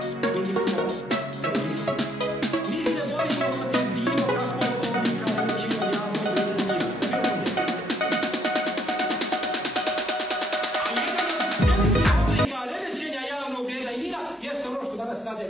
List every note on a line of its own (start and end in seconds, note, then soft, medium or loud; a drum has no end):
0.00 2.83 C#3 medium
0.00 1.09 F#3 medium
0.00 1.09 A#3 medium
0.00 0.10 F#4 medium
0.00 1.09 F#4 medium
0.00 0.10 D#5 medium
0.00 open hi-hat loud
0.00 riser medium
0.12 closed hi-hat soft
0.23 0.43 A#4 medium
0.23 0.43 C#5 medium
0.23 snare medium
0.23 closed hi-hat medium
0.34 closed hi-hat soft
0.45 open hi-hat loud
0.56 0.69 F#4 medium
0.56 0.69 A#4 medium
0.56 closed hi-hat soft
0.67 snare medium
0.67 closed hi-hat medium
0.78 0.98 F#4 medium
0.78 0.98 A#4 medium
0.78 closed hi-hat soft
0.89 open hi-hat loud
1.00 closed hi-hat medium
1.11 2.84 G#3 medium
1.11 4.58 E4 medium
1.11 2.84 G#4 medium
1.11 1.31 C#5 medium
1.11 1.31 E5 loud
1.11 snare medium
1.11 closed hi-hat medium
1.22 closed hi-hat soft
1.33 open hi-hat loud
1.44 1.70 C#5 medium
1.44 1.70 E5 medium
1.44 closed hi-hat soft
1.55 snare medium
1.55 closed hi-hat medium
1.66 closed hi-hat soft
1.77 open hi-hat loud
1.88 2.07 C#5 medium
1.88 2.07 E5 medium
1.88 closed hi-hat soft
1.99 snare medium
1.99 closed hi-hat medium
2.10 closed hi-hat soft
2.20 2.40 B4 medium
2.20 2.40 D#5 loud
2.20 open hi-hat loud
2.31 closed hi-hat soft
2.42 snare medium
2.42 closed hi-hat medium
2.53 2.73 E4 medium
2.53 2.73 C#5 medium
2.53 closed hi-hat soft
2.64 open hi-hat loud
2.75 closed hi-hat medium
2.86 6.33 B2 medium
2.86 8.08 F#3 medium
2.86 6.33 F#4 medium
2.86 3.06 G#4 medium
2.86 3.06 B4 medium
2.86 snare medium
2.86 closed hi-hat medium
2.97 closed hi-hat soft
3.08 open hi-hat loud
3.19 3.32 C#5 medium
3.19 3.32 E5 medium
3.19 closed hi-hat soft
3.30 snare medium
3.30 closed hi-hat medium
3.41 3.61 C#5 medium
3.41 3.61 E5 medium
3.41 closed hi-hat soft
3.52 open hi-hat loud
3.63 closed hi-hat soft
3.74 3.94 B4 medium
3.74 3.94 D#5 loud
3.74 snare medium
3.74 closed hi-hat medium
3.85 closed hi-hat soft
3.96 open hi-hat loud
4.07 4.20 E4 medium
4.07 4.20 C#5 medium
4.07 closed hi-hat soft
4.18 snare medium
4.18 closed hi-hat medium
4.29 4.48 G#4 medium
4.29 4.48 B4 medium
4.29 closed hi-hat soft
4.39 open hi-hat loud
4.50 closed hi-hat medium
4.61 6.35 C#4 medium
4.61 4.81 D#5 medium
4.61 4.81 F#5 medium
4.61 snare medium
4.61 closed hi-hat medium
4.72 closed hi-hat soft
4.83 snare medium
4.83 open hi-hat loud
4.94 5.21 D#5 medium
4.94 5.21 F#5 medium
4.94 closed hi-hat soft
5.05 snare medium
5.05 closed hi-hat medium
5.16 closed hi-hat soft
5.27 snare medium
5.27 open hi-hat loud
5.38 5.47 D#5 medium
5.38 5.47 F#5 medium
5.38 closed hi-hat soft
5.49 5.69 D#5 medium
5.49 5.69 F#5 medium
5.49 snare medium
5.49 closed hi-hat medium
5.60 closed hi-hat soft
5.71 snare medium
5.71 open hi-hat loud
5.82 6.08 D#5 medium
5.82 6.08 F#5 loud
5.82 closed hi-hat soft
5.93 snare medium
5.93 closed hi-hat medium
6.04 closed hi-hat soft
6.15 snare medium
6.15 open hi-hat loud
6.26 6.35 D#5 medium
6.26 6.35 F#5 medium
6.26 closed hi-hat medium
6.36 8.10 A#2 medium
6.36 8.10 C#4 medium
6.36 11.58 F#4 medium
6.36 6.56 D#5 medium
6.36 6.56 F#5 medium
6.36 snare medium
6.36 closed hi-hat medium
6.48 closed hi-hat soft
6.58 snare medium
6.58 open hi-hat medium
6.69 6.96 D#5 medium
6.69 6.96 F#5 medium
6.69 closed hi-hat medium
6.80 snare medium
6.80 closed hi-hat medium
6.91 closed hi-hat medium
7.02 snare medium
7.02 open hi-hat loud
7.13 7.22 D#5 medium
7.13 7.22 F#5 medium
7.24 7.44 D#5 medium
7.24 7.44 F#5 medium
7.24 snare medium
7.24 closed hi-hat medium
7.35 closed hi-hat medium
7.46 snare medium
7.46 open hi-hat loud
7.57 7.83 D#5 medium
7.57 7.83 F#5 loud
7.57 closed hi-hat soft
7.68 snare medium
7.68 closed hi-hat medium
7.79 closed hi-hat medium
7.90 snare medium
7.90 open hi-hat loud
8.01 8.10 D#5 medium
8.01 8.10 F#5 medium
8.01 closed hi-hat medium
8.12 11.59 B2 medium
8.12 9.85 G#3 medium
8.12 9.85 D#4 medium
8.12 8.32 D#5 medium
8.12 8.32 F#5 medium
8.12 snare medium
8.12 closed hi-hat medium
8.23 snare medium
8.23 closed hi-hat medium
8.34 snare medium
8.34 open hi-hat loud
8.45 8.54 D#5 medium
8.45 8.54 F#5 medium
8.45 snare medium
8.45 closed hi-hat medium
8.55 8.75 D#5 medium
8.55 8.75 F#5 medium
8.55 snare medium
8.55 closed hi-hat medium
8.66 snare medium
8.66 closed hi-hat medium
8.77 snare medium
8.77 open hi-hat loud
8.88 8.98 D#5 medium
8.88 8.98 F#5 loud
8.88 snare medium
8.88 closed hi-hat medium
8.99 9.19 D#5 medium
8.99 9.19 F#5 loud
8.99 snare loud
8.99 closed hi-hat medium
9.10 snare medium
9.10 closed hi-hat medium
9.21 snare loud
9.21 open hi-hat medium
9.32 9.41 D#5 medium
9.32 9.41 F#5 loud
9.32 snare medium
9.32 closed hi-hat medium
9.43 9.63 D#5 medium
9.43 9.63 F#5 loud
9.43 snare medium
9.43 closed hi-hat medium
9.54 snare medium
9.54 closed hi-hat medium
9.65 snare loud
9.65 open hi-hat loud
9.76 9.85 D#5 medium
9.76 9.85 F#5 medium
9.76 snare medium
9.76 closed hi-hat medium
9.87 11.60 F#3 medium
9.87 11.60 E4 medium
9.87 10.07 D#5 medium
9.87 10.07 F#5 loud
9.87 snare loud
9.87 closed hi-hat medium
9.98 snare medium
9.98 closed hi-hat medium
10.09 10.29 D#5 medium
10.09 10.29 F#5 loud
10.09 snare loud
10.09 open hi-hat loud
10.20 snare medium
10.20 closed hi-hat medium
10.30 10.51 D#5 medium
10.30 10.51 F#5 loud
10.30 snare loud
10.30 closed hi-hat medium
10.41 snare medium
10.41 closed hi-hat medium
10.53 10.73 D#5 medium
10.53 10.73 F#5 loud
10.53 snare loud
10.53 open hi-hat loud
10.63 snare loud
10.63 closed hi-hat medium
10.74 10.94 D#5 medium
10.74 10.94 F#5 loud
10.74 snare loud
10.74 closed hi-hat medium
10.85 snare medium
10.85 closed hi-hat medium
10.96 11.16 D#5 medium
10.96 11.16 F#5 loud
10.96 snare loud
10.96 open hi-hat loud
11.07 snare medium
11.07 closed hi-hat medium
11.18 11.38 D#5 medium
11.18 11.38 F#5 loud
11.18 snare loud
11.18 closed hi-hat medium
11.29 snare loud
11.29 closed hi-hat medium
11.40 11.60 D#5 medium
11.40 11.60 F#5 loud
11.40 snare loud
11.40 open hi-hat loud
11.51 snare medium
11.51 closed hi-hat medium
11.62 12.45 D#3 medium
11.62 12.45 G#3 medium
11.62 12.45 B3 medium
11.62 12.45 F#4 medium
11.62 11.82 B4 medium
11.62 11.82 D#5 loud
11.62 11.82 D#6 loud
11.62 kick loud
11.62 closed hi-hat medium
11.62 crash loud
11.62 impact medium
11.73 closed hi-hat medium
11.84 11.91 G#1 loud
11.84 open hi-hat loud
11.95 12.02 G#1 medium
11.95 12.21 B4 medium
11.95 12.21 D#5 medium
11.95 12.21 D#6 medium
11.95 closed hi-hat medium
12.06 kick loud
12.06 clap loud
12.06 closed hi-hat medium
12.17 12.24 G#1 medium
12.17 closed hi-hat medium
12.28 12.35 G#1 medium
12.28 open hi-hat loud
12.39 12.45 G#1 medium
12.39 12.45 B4 medium
12.39 12.45 D#5 loud
12.39 12.45 D#6 loud
12.39 closed hi-hat medium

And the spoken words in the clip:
Mi nismo teroristi. Mi se borimo protiv bilo kakvog oblika remećenja javnog reda i mira. Na bilo kom mjestu. A jedan od velikih oblika remećenja javnog reda i mira jeste ono što danas rade